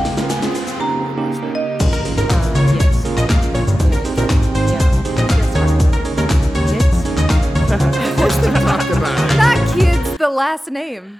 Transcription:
Already playing: C#3 C4 F4 G#4 G5, riser
0.05 snare, open hi-hat, shaker
0.17 C4 C#4 F4 A#4, snare, shaker
0.30 G#5, snare, closed hi-hat, shaker
0.42 C4 C#4 F4 G#4, snare, shaker
0.55 open hi-hat, shaker
0.67 shaker
0.80 C#3 A#3 C#4 D#4 G4 A#5
1.17 A#3 C#4 D#4 G4
1.42 A#3 C#4 D#4 A#4
1.55 D#5
1.80 A#1 C#3 G#3 A#3 C#4 F4 G#4 A#4, kick, closed hi-hat, crash, impact, shaker
1.92 A#4, shaker
2.05 A#3 C#4 F4 G#4 A#4, open hi-hat, shaker
2.17 G#1 A#3 C#4 F4 G#4 A#4, shaker
2.30 A#1, kick, snare, clap, closed hi-hat, shaker
2.42 shaker
2.55 C#2 C#5, open hi-hat, shaker
2.67 shaker
2.80 C#5, kick, closed hi-hat, shaker
2.92 A#1, shaker
3.05 A#3 C#4 F4 G#4 A#4, open hi-hat, shaker
3.17 A#1 D#5, clap, shaker
3.30 A#2 F5, kick, snare, clap, closed hi-hat, shaker
3.42 A#3 C#4 F4 G#4 A#4, shaker
3.54 A#1 C#5, open hi-hat, shaker
3.67 G1, shaker
3.80 G#1 D#3 C4 D#4 G4 G#4 C5 G5, kick, closed hi-hat, shaker
3.92 A#4, shaker
4.05 C4 D#4 G4 G#4 C5, open hi-hat, shaker
4.17 A#1 C4 D#4 G4 G#4 A#4 C5, shaker
4.30 G#1, kick, snare, clap, closed hi-hat, shaker
4.42 shaker
4.55 G#1 C5, open hi-hat, shaker
4.67 shaker
4.80 C5, kick, closed hi-hat, shaker
4.92 C2, shaker
5.05 C4 D#4 G4 G#4 C5, open hi-hat, shaker
5.17 A#1 D#5, clap, shaker
5.30 G#1 F5, kick, snare, clap, closed hi-hat, shaker
5.42 C4 D#4 G4 G#4 C5, shaker
5.55 D#2 C#3 A#3 C#4 D#4 G#4 A#4 C#5, open hi-hat, shaker
5.68 shaker
5.80 kick, closed hi-hat, shaker
5.93 A#4, shaker
6.05 C#4 D#4 G#4 A#4 C#5, open hi-hat, shaker
6.17 D#2 C#4 D#4 G#4 A#4 C#5, shaker
6.30 C#2, kick, snare, clap, closed hi-hat, shaker
6.42 shaker
6.55 D#2 C#5, open hi-hat, shaker
6.67 shaker
6.80 C#5, kick, closed hi-hat, shaker
6.92 F2, shaker
7.05 C#4 D#4 G#4 A#4 C#5, open hi-hat, shaker
7.17 D#2 D#5, clap, shaker
7.30 D#3 F5, kick, snare, clap, closed hi-hat, shaker
7.42 C#4 D#4 G#4 A#4 C#5, shaker
7.55 D#2 C#5, open hi-hat, shaker
7.68 C2, shaker
7.80 C#2 C#4 F4 G#4 C5 C#5, closed hi-hat, shaker
7.93 C5, shaker
8.05 C#4 F4 G#4 C5 D#5, open hi-hat, shaker
8.17 C2 C#4 F4 G#4 C5 C#5, shaker
8.30 C#2, snare, clap, closed hi-hat, shaker
8.42 shaker
8.55 C2 C#5, open hi-hat, shaker
8.67 shaker
8.80 C#5, closed hi-hat, shaker
8.92 C2, shaker
9.05 C#4 F4 G#4 C5 C#5, open hi-hat, shaker
9.18 D#2 D#5, clap, shaker
9.30 C#2 F5, snare, clap, closed hi-hat, shaker
9.42 C#4 F4 G#4 C5 C#5, shaker
9.55 A1 C#5, open hi-hat, shaker
9.68 shaker
9.80 A#1 C#3 G#3 A#3 C#4 F4 G#4 A#4 C#5, kick, closed hi-hat, shaker
9.93 A#4, shaker
10.05 C#4 F4 G#4 A#4 C#5, open hi-hat, shaker

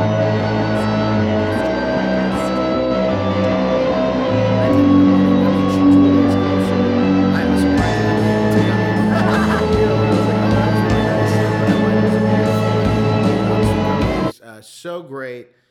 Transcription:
Already playing: A3 C#4 E4 C#5 A5 F#6
0.00 A1 A4 F#5, muted overdriven electric guitar stroke
0.19 A3 C#4 E4
0.38 A1 E3 A3 C#4 E4
0.58 A3 C#4 E4
0.76 A1 A2 E3 A3 C#4 A4 E5
0.80 E4
0.97 A3 C#4 E4
1.14 G1 E3 E4 F#5
1.18 A3 C#4 E4
1.36 A3 C#4 E4
1.52 C2 C3 C4 G5 B5 E6
1.56 E3 G3 C4 E4
1.94 C2 E3 G3 C4 E4
2.30 C2 C3 E3 G4 E5
2.35 G3 C4 E4
2.53 G3 C4 E4
2.71 C2 E4, muted overdriven electric guitar stroke
2.91 G3 C4 E4
3.09 G2 G4 D5, muted overdriven electric guitar stroke
3.29 G3 C4 E4
3.50 C2 E3 G3 C4 E4
3.69 G3 C4 E4
3.86 C2 C3 E3 G4 C5
3.90 G3 C4 E4
4.07 G3 C4 E4
4.25 A1 E3 G3 B4
4.30 C4 E4
4.46 G3 C4 E4
4.64 G2 D3 G3 B4 C#5 G5
4.68 G1 B3 D4 G4
5.04 G1 G3 B3 D4 G4
5.42 G1 G2 D3 G3 B3 C#5
5.46 D4 G4
5.65 G3 B3 D4 G4
5.83 G1 D4, muted overdriven electric guitar stroke
6.03 G3 B3 D4 G4
6.20 G4 D5
6.24 G1, muted overdriven electric guitar stroke
6.41 G3 B3 D4 G4
6.60 G3 B3 D4 G4
6.64 G1
6.80 G3 B3 D4 G4
6.98 G2 D3 G3 B3 D4 E5
7.03 G1 G4
7.19 G3 B3 D4 G4
7.36 G3 B3 G5
7.40 E1 D4 G4
7.58 G3 B3 D4 G4
7.75 A1 A2 E3 A3 C#5 A5 E6, kick, crash
7.79 C#4 A4
8.17 A1 E3 A3 C#4 A4, open hi-hat
8.52 A1 A2 E3 A5, snare, open hi-hat
8.57 A3 C#4 A4
8.77 A3 C#4 A4
8.95 A1 C#4, muted overdriven electric guitar stroke, open hi-hat
9.14 A3 C#4 A4
9.29 E5
9.33 E2 A4, muted overdriven electric guitar stroke, open hi-hat
9.53 A3 C#4 A4
9.72 A1 E3 A3 C#4 A4, kick, open hi-hat
9.92 A3 C#4 A4
10.11 A1 A2 E3 A3 C#4 A4, snare, open hi-hat
10.31 A3 C#4 A4
10.46 G5
10.50 A1 E3 A3 C#4 A4, kick, open hi-hat
10.70 A3 C#4 A4
10.86 A2 A5
10.90 A1 E3 A3 C#4 A4 B5, kick, open hi-hat
11.28 A1 E3 A3 C#4 A4, open hi-hat
11.63 A5, open hi-hat
11.68 A1 A2 E3 A3 C#4 A4, snare
11.87 A3 C#4 A4
12.07 A1 C#4, muted overdriven electric guitar stroke, open hi-hat
12.27 A3 C#4 A4
12.43 A1 A4 E5, muted overdriven electric guitar stroke, open hi-hat
12.64 A3 C#4 A4
12.84 A1 E3 A3 C#4 A4, kick, open hi-hat
13.03 A3 C#4 A4
13.23 A1 A2 E3 A3 C#4 A4, snare, open hi-hat
13.41 A3 C#4 A4
13.61 G1 E3 A3 C#4 B4, kick, open hi-hat
13.65 A4
13.81 A3 C#4 A4
13.99 C2 C3 E3 G3 E4 C5 E5, kick, open hi-hat
14.03 G4

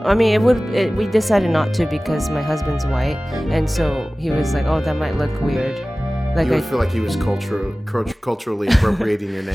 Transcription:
0.10 G#2 D#3 G#3 C4 G4
0.37 G3 A3 B3 C#4 E4 F#4 B4
0.52 A2
0.94 G2 G3 C#4 E4 B4
1.21 G#3 D#4 F4 C5
1.36 G#2 G#3 A#3 C4 D#4 F4
1.78 F2 A#3 D#4 G4 D5
2.05 G#3 A#3 C4 D#4 F4 G#4 D#5, muted upright bass stroke
2.20 D2
2.47 muted upright bass stroke
2.61 C2
2.89 D#4 G#4 C5 F5
3.05 F1
3.31 F3 G#3 A#3 C4 D#4 G4 D5
3.46 G#1 G3 C4 D#4 A#4
3.75 G#3 D4 F4 C5
3.88 A#1
4.29 C2 F3 G#3 C4 D4 F4 G4 G#4 D5
4.71 D#2 G#3 D4 F4 C5
5.00 G3 D4 F4 A#4
5.13 G#1
5.41 D#3 G3 A#3 D4 F4
5.54 A#1 G#3 D4 F4 C5
5.83 A#3 F4 G4 D5
5.97 C2
6.39 D2 F3 C4 D4 G#4
6.79 F2 G#3 D4 F4 C5
7.07 D#3 G3 B3 D4 F4 B4
7.21 G2
7.62 G#2
8.05 G2 F3 A#3 C4 D4 G4 A4

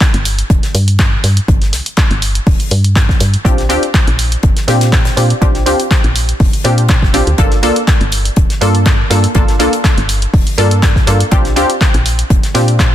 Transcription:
0.01 kick, snare, clap, closed hi-hat
0.14 G1, closed hi-hat
0.25 closed hi-hat, open hi-hat
0.39 closed hi-hat
0.50 D1, kick, closed hi-hat
0.63 snare, closed hi-hat
0.75 G2, closed hi-hat, open hi-hat
0.88 closed hi-hat
0.99 kick, snare, clap, closed hi-hat
1.24 G2, snare, closed hi-hat, open hi-hat
1.37 closed hi-hat
1.48 G1, kick, closed hi-hat
1.62 snare, closed hi-hat
1.73 C2, snare, closed hi-hat, open hi-hat
1.86 closed hi-hat
1.97 kick, snare, clap, closed hi-hat
2.11 G1, closed hi-hat
2.22 closed hi-hat, open hi-hat
2.35 closed hi-hat
2.47 D1, kick, open hi-hat
2.60 closed hi-hat
2.71 G2, closed hi-hat, open hi-hat
2.84 closed hi-hat
2.96 kick, snare, clap, closed hi-hat
3.09 kick, snare
3.20 G2, snare, closed hi-hat, open hi-hat
3.34 closed hi-hat
3.45 A#1 C4 D4 F4 G4, kick, closed hi-hat
3.58 snare, closed hi-hat
3.69 D2 C4 D4 F4 G4, closed hi-hat, open hi-hat
3.83 closed hi-hat
3.94 kick, snare, clap, closed hi-hat
4.07 A#1, closed hi-hat
4.19 closed hi-hat, open hi-hat
4.32 closed hi-hat
4.43 F1, kick, closed hi-hat
4.57 snare, closed hi-hat
4.68 A#2 C4 D4 F4 G4, snare, closed hi-hat, open hi-hat
4.81 snare, closed hi-hat
4.92 kick, snare, clap, closed hi-hat
5.05 snare, closed hi-hat
5.17 A#2 C4 D4 F4 G4, snare, closed hi-hat, open hi-hat
5.30 closed hi-hat
5.41 A#1 C4 D4 F4 G4, kick, closed hi-hat
5.55 snare, closed hi-hat
5.66 D2 C4 D4 F4 G4, snare, closed hi-hat, open hi-hat
5.79 closed hi-hat
5.91 kick, snare, clap, closed hi-hat
6.04 A#1, closed hi-hat
6.16 closed hi-hat, open hi-hat
6.29 closed hi-hat
6.40 F1, kick, open hi-hat
6.53 closed hi-hat
6.64 A#2 C4 D4 F4 G4, closed hi-hat, open hi-hat
6.78 closed hi-hat
6.89 kick, snare, clap, closed hi-hat
7.02 G1, kick, snare
7.13 A#1 C4 D4 F4 G4, snare, closed hi-hat, open hi-hat
7.27 D2, closed hi-hat
7.38 G1 A#3 D4 F4 A4, kick, closed hi-hat
7.51 snare, closed hi-hat
7.63 C2 A#3 D4 F4 A4, closed hi-hat, open hi-hat
7.76 closed hi-hat
7.87 kick, snare, clap, closed hi-hat
8.01 G1, closed hi-hat
8.12 closed hi-hat, open hi-hat
8.25 closed hi-hat
8.36 D1, kick, closed hi-hat
8.50 snare, closed hi-hat
8.61 G2 A#3 D4 F4 A4, closed hi-hat, open hi-hat
8.75 closed hi-hat
8.86 kick, snare, clap, closed hi-hat
9.10 G2 A#3 D4 F4 A4, snare, closed hi-hat, open hi-hat
9.24 closed hi-hat
9.35 G1 A#3 D4 F4 A4, kick, closed hi-hat
9.48 snare, closed hi-hat
9.59 C2 A#3 D4 F4 A4, snare, closed hi-hat, open hi-hat
9.73 closed hi-hat
9.84 kick, snare, clap, closed hi-hat
9.98 G1, closed hi-hat
10.09 closed hi-hat, open hi-hat
10.22 closed hi-hat
10.34 D1, kick, open hi-hat
10.47 closed hi-hat
10.58 G2 A#3 D4 F4 A4, closed hi-hat, open hi-hat
10.71 closed hi-hat
10.83 kick, snare, clap, closed hi-hat
10.96 kick, snare
11.07 G2 A#3 D4 F4 A4, snare, closed hi-hat, open hi-hat
11.20 closed hi-hat
11.31 A#1 C4 D4 F4 G4, kick, closed hi-hat
11.45 snare, closed hi-hat
11.56 D2 C4 D4 F4 G4, closed hi-hat, open hi-hat
11.70 closed hi-hat
11.81 kick, snare, clap, closed hi-hat
11.94 A#1, closed hi-hat
12.06 closed hi-hat, open hi-hat
12.19 closed hi-hat
12.30 F1, kick, closed hi-hat
12.43 snare, closed hi-hat
12.54 A#2 C4 D4 F4 G4, snare, closed hi-hat, open hi-hat
12.68 closed hi-hat
12.79 kick, snare, clap, closed hi-hat

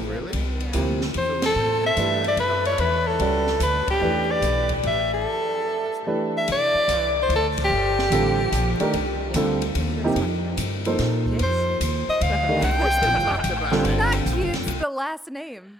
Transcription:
Already playing: A1 C3 F3 A#3 E4 G4
0.20 muted upright bass stroke
0.33 C2, ride
0.60 ride
0.73 D2 C3 F3 A#3 E4 G4, hi-hat pedal, ride
1.01 snare
1.14 E2 C5, ride
1.42 A4, snare, ride
1.56 A2
1.86 E5
1.97 G2 E3 A3 D4 G4 B4, hi-hat pedal, ride
2.24 D5, ride
2.37 F#2 B4, ride
2.65 C#5, ride
2.78 E2 B4, ride
3.07 A4
3.19 C#2 G3 C#4 F#4 B4 D5, ride
3.47 snare
3.60 D2 B4, hi-hat pedal, ride
3.87 G4, muted upright bass stroke, kick, ride
4.01 E2 E3 A3 D4 G4 B4
4.31 D5
4.42 B1, hi-hat pedal, ride
4.69 kick, ride
4.83 A1 E5, ride
5.13 A4
6.07 E3 A3 D4 G4 B4
6.37 E5
6.48 C3, ride
6.52 D5
6.75 muted upright bass stroke
6.88 C2, hi-hat pedal, ride
7.22 C5
7.29 D2, ride
7.36 A4
7.58 kick, ride
7.64 G4
7.70 G1
7.99 snare
8.10 A1 D3 G3 C4 F4 A4, hi-hat pedal, ride
8.52 A#1, hi-hat pedal, ride
8.80 D#3 A3 D4 G4 A#4, muted upright bass stroke, ride
8.93 C2, ride
9.34 D2 D3 G3 C4 F4 A4, hi-hat pedal, ride
9.62 ride
9.75 D#2, ride
10.04 C3 F3 A#3 D#4 G4
10.16 F2, ride
10.57 G2, hi-hat pedal, ride
10.85 F3 A#3 D#4 A4 C5, ride
10.99 A#2, snare, ride
11.26 kick
11.39 F2 C5, ride
11.80 D#2, hi-hat pedal, ride
12.08 D#5, muted upright bass stroke
12.21 D2 F5, ride
12.49 D#3 A3 D4 G4 A#4
12.62 C2 G5, ride
13.02 A#1, ride
13.16 G1
13.30 F1
13.44 A1, hi-hat pedal, ride
13.71 D3 G3 C4 F4 A4, snare
13.85 G1, ride
14.12 ride
14.26 A#1, hi-hat pedal
14.40 G1
14.53 F1, snare, ride
14.67 C2, ride

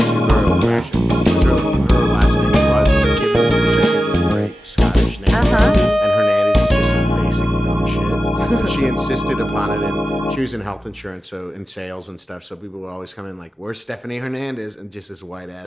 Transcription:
Already playing: A#2 D#3 G#3 C#4 F4
0.30 kick, hi-hat pedal, ride, low conga
0.47 F2
0.61 A#2, ride
0.78 low conga
0.93 A#1, hi-hat pedal, ride, high conga
1.09 D#3 G#3 C#4 F4, ride, high conga
1.25 F2 D#3 G#3 C#4 D#4, snare, ride
1.42 kick
1.57 hi-hat pedal, ride, low conga
1.73 C#2, high conga
1.89 A#1 D#3 G#3 C#4 G#4, kick, ride
2.22 D#3 G#3 C#4 G#4, kick, hi-hat pedal, ride
2.53 C#2 D#5, snare, ride
2.85 D#3 G#3 C#4 G#4 C#5, kick, hi-hat pedal, ride
3.02 A#4, ride
3.18 G#4, muted fretless electric bass stroke, ride
3.34 A#2 D#3 G#3 C#4 G#4 A#4
3.49 A#1 A#4, hi-hat pedal, ride
3.67 snare, ride
3.82 snare, ride
4.14 F2, hi-hat pedal, ride
4.30 G#2, ride
4.78 A#1 G#3 A#3 C#4, kick, snare
4.95 A#1 G#3 A#3 C#4, kick, snare
5.27 A#1 G#3 A#3 C#4, kick, snare
5.42 A#1 G#3 A#3 C#4 D#5, kick, snare
5.59 A#1 G#3 A#3 C#4, kick, snare
5.74 A#1 G#3 A#3 C#4, kick, snare
6.55 A#1 G#3 A#3 C#4, kick, snare
6.70 A#1 D#3 G#3 C#4 F4 C#5, kick, crash

